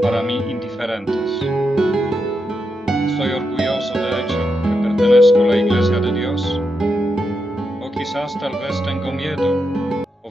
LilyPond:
\new Staff \with { instrumentName = "Nylon-string guitar" } { \time 2/4 \key a \major \tempo 4 = 85 << { cis''4. fis'8 | gis'8 fis'16 gis'16 a'4 | fis''4 e''8 cis''16 d''16 | cis''4 b'8. gis'16 |
fis'4. gis'8 | a'4 a'8. d''16 | \key fis \minor cis''4 b'8. a'16 | } \\ { a,8 <a e'>4 <a e'>8 | cis8 <a e'>4 <a e'>8 | d8 <a fis'>4 <a fis'>8 | e,8 <gis e'>4 <gis e'>8 |
fis,8 <a d'>8 e,8 <gis d'>8 | a,8 <a cis'>4 <a cis'>8 | fis,8 cis8 cis'8 a8 | } >> }